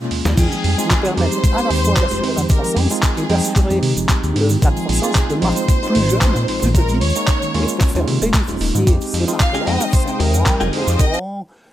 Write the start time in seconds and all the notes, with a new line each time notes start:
Already playing: A#3 G#4 C#5 D#5
0.00 G#3 A#3 C#4 F4
0.11 D#2, open hi-hat
0.25 D#2, snare, closed hi-hat, cabasa
0.37 F2 D#3 G#3 C4 D#4 G#4 G5, kick, closed hi-hat, crash, cabasa, shaker
0.52 F3, closed hi-hat, cabasa, shaker
0.64 F2 G3, open hi-hat
0.78 G#3 C4 D#4 F4, closed hi-hat, cabasa, shaker
0.90 C4, kick, clap, closed hi-hat, cabasa, shaker
1.05 D#3, closed hi-hat, cabasa, shaker
1.16 F2 F3 G#3 C4 D#4 G4 C5, open hi-hat
1.31 G3, closed hi-hat, cabasa, shaker
1.44 G#3, kick, closed hi-hat, cabasa, shaker
1.57 G#3 C4 D#4 G4, closed hi-hat, cabasa, shaker
1.70 D#2 D#3, open hi-hat
1.84 F2 F3, closed hi-hat, cabasa, shaker
1.96 F2 G3 G#3, kick, clap, closed hi-hat, cabasa, shaker
2.11 F1 G#3, closed hi-hat, cabasa, shaker
2.23 F2 C4, open hi-hat
2.37 F2 D#3, cabasa, shaker
2.49 D#3 G#3 C4 D#4 G4 A#4, kick, closed hi-hat, cabasa, shaker
2.64 F3, closed hi-hat, cabasa, shaker
2.76 F2 G3 G#4, open hi-hat
2.90 G#3 C4 D#4 F4, closed hi-hat, cabasa, shaker
3.03 C4, kick, clap, closed hi-hat, cabasa, shaker
3.17 D#3, closed hi-hat, cabasa, shaker
3.29 F2 F3 G#3 C4 D#4 G5, open hi-hat
3.43 G3, closed hi-hat, cabasa, shaker
3.56 G#3, kick, clap, closed hi-hat, cabasa, shaker
3.70 F2 G#3 C4 D#4 G4, closed hi-hat, cabasa, shaker
3.82 C3 D#3, open hi-hat
3.96 F1 F3, closed hi-hat, cabasa, shaker
4.09 G3 G#3 C4 D#4 G4, kick, clap, closed hi-hat, cabasa, shaker
4.23 D#2 G#3, closed hi-hat, cabasa, shaker
4.36 G#2 C4, open hi-hat
4.49 D#3, cabasa, shaker
4.62 A#1 D#3 G#3 C4 D#4 F4 G#4, kick, closed hi-hat, cabasa, shaker
4.77 F3, closed hi-hat, cabasa, shaker
4.89 A#1 G#3, open hi-hat
5.03 G#3 A#3 C4 D#4 F4, closed hi-hat, cabasa, shaker
5.15 D#4, kick, clap, closed hi-hat, cabasa, shaker
5.29 D#3, closed hi-hat, cabasa, shaker
5.41 A#1 F3 G#3 C4 D#4 F4 C5, open hi-hat
5.56 G#3, closed hi-hat, cabasa, shaker
5.68 A#3, kick, closed hi-hat, cabasa, shaker
5.82 G#3 C4 D#4 F4, closed hi-hat, cabasa, shaker
5.95 G#1 D#3, open hi-hat
6.09 A#1 F3, closed hi-hat, cabasa, shaker
6.21 A#1 G#3 C4 D#4 F4, kick, clap, closed hi-hat, cabasa, shaker
6.36 A#2 A#3, closed hi-hat, cabasa, shaker
6.48 A#1 D#4, open hi-hat
6.62 A#1 D#3, cabasa, shaker
6.74 G#3 A#3 C#4 F4 A#4, kick, closed hi-hat, cabasa, shaker
6.89 G#3, closed hi-hat, cabasa, shaker
7.01 D#2 A#3 C#5, open hi-hat
7.15 G#3 A#3 C#4 D#4, closed hi-hat, cabasa, shaker
7.27 D#4, kick, clap, closed hi-hat, cabasa, shaker
7.42 D#3, closed hi-hat, cabasa, shaker
7.54 D#2 G#3 A#3 C#4 F4, open hi-hat
7.68 A#3, closed hi-hat, cabasa, shaker
7.80 C#4, kick, clap, closed hi-hat, cabasa, shaker
7.94 D#2 G#3 A#3 C#4 D#4 F4, closed hi-hat, cabasa, shaker
8.07 C3 D#3, open hi-hat
8.22 D#1 G#3, closed hi-hat, cabasa, shaker
8.34 A#3, kick, clap, closed hi-hat, cabasa, shaker
8.47 D#1 G#3 A#3 C#4 F4, closed hi-hat, cabasa, shaker
8.61 D#1 D#4, open hi-hat
8.75 G#2 D#3, closed hi-hat, cabasa, shaker
8.86 F2 G#3 C4 D#4 G4 F5 G5 D#6, kick, closed hi-hat, cabasa, shaker
9.01 closed hi-hat, cabasa, shaker
9.14 F2, open hi-hat
9.27 G#3 C4 D#4 F4, closed hi-hat, cabasa, shaker
9.40 F5, muted clean electric guitar stroke, kick, clap, closed hi-hat, cabasa, shaker
9.54 D#4 F4 G4 G#4, closed hi-hat, cabasa, shaker
9.66 F2 G#3 C4 D#4 D#5 G5, open hi-hat
9.80 muted clean electric guitar stroke, closed hi-hat, cabasa, shaker
9.93 C5, muted clean electric guitar stroke, kick, closed hi-hat, cabasa, shaker
10.07 G#3 C4 D#4 G5, closed hi-hat, cabasa, shaker
10.20 D#2 A#4, muted clean electric guitar stroke, open hi-hat
10.34 F2, muted clean electric guitar stroke, closed hi-hat, cabasa, shaker
10.46 F2 G#3 C4 D#4 G5, kick, clap, closed hi-hat, cabasa, shaker
10.60 F1 D#4 F4 G4 G#4, closed hi-hat, cabasa, shaker
10.73 F2 C5, open hi-hat
10.87 F2, cabasa, shaker
10.99 G#3 C4 D#4 D#5 G5, kick, closed hi-hat, cabasa, shaker
11.14 closed hi-hat, cabasa, shaker